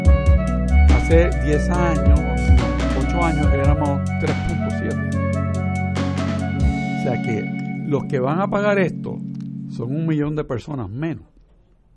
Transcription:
<<
  \new Staff \with { instrumentName = "Flute" } { \time 4/4 \key fis \minor \tempo 4 = 142 cis''8. e''8. fis''8 fis''8. e''16 d''4 | cis''8 e''8 fis''4 cis''8 e''8 fis''4 | cis''8. e''8. fis''8 fis''8. e''16 d''4 | cis''8 e''8 fis''4 cis''8 e''8 fis''8 fis''8~ |
fis''2. r4 | r1 | }
  \new Staff \with { instrumentName = "Tine electric piano" } { \clef bass \time 4/4 \key fis \minor d8 fis8 b4 d'4. fis8 | d8 fis8 b4 d'8 cis'4 fis8 | fis,8 cis8 fis4. a4 cis8 | fis,8 cis8 fis4 cis'8 a4 <cis fis a cis'>8~ |
<cis fis a cis'>1~ | <cis fis a cis'>1 | }
  \new Staff \with { instrumentName = "808-style bass" } { \clef bass \time 4/4 \key fis \minor b,,8 b,,4 d,8 b,,8 b,,4.~ | b,,8. b,,4 b,,2~ b,,16 | r1 | r1 |
r1 | r1 | }
  \new DrumStaff \with { instrumentName = "Drums" } \drummode { \time 4/4 <hh bd>8 <hh bd>8 hh8 hh8 <hc hh sn>8 hh8 hh8 hh8 | hh8 hh16 bd16 hh8 hho16 bd16 <hc hh sn>8 <hc hh sn>16 <hh sn>16 hh8 hho8 | <hh bd>8 <hh bd>8 hh8 hh8 <hc hh sn>8 hh8 hh8 hh8 | hh8 hh8 hh8 hh8 <hc hh sn>8 <hc hh sn>16 sn16 hh8 <cymc bd>8 |
r4 r4 r4 r4 | r4 r4 r4 r4 | }
>>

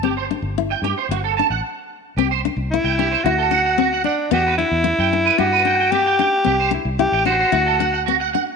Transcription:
<<
  \new Staff \with { instrumentName = "Clean electric guitar" } { \time 4/4 \key c \lydian \tempo 4 = 112 g'16 c''16 r8. g''16 g'16 c''16 fis'16 a'16 a''16 fis''16 r4 | g'16 c''16 r8. g''16 g'16 c''16 fis'16 a'16 fis''16 fis''16 fis'16 fis''16 fis''16 r16 | g'16 b'16 r8. g''16 r16 b'16 g'16 b'16 g''16 g''16 g'16 g''16 g''16 r16 | g'16 c''16 r8. g''16 c''16 c''16 fis'16 a'16 fis''16 fis''16 fis'16 fis''16 fis''16 r16 | }
  \new Staff \with { instrumentName = "Alto saxophone" } { \time 4/4 \key c \lydian r1 | r4 e'4 fis'4. d'8 | fis'8 e'4. fis'4 g'4~ | g'8 e'8 g'8 fis'4. r4 | }
  \new Staff \with { instrumentName = "Nylon-string guitar" } { \time 4/4 \key c \lydian c'8 d'8 e'8 d'8 r8 d'8 r4 | c'8 d'8 e'8 d'8 e'8 d'8 c'8 d'8 | b8 d'8 e'8 d'8 e'8 d'8 c'8 d'8 | c'8 d'8 e'8 d'8 e'8 d'8 c'8 d'8 | }
  \new Staff \with { instrumentName = "Fingered electric bass" } { \clef bass \time 4/4 \key c \lydian g,,8. g,,8. g,16 r16 g,,8. a,,16 r4 | c,8. c,8 c,8. d,2 | e,8. e,8 fis,8. g,2 | c,8. c,8 a,,8. d,2 | }
>>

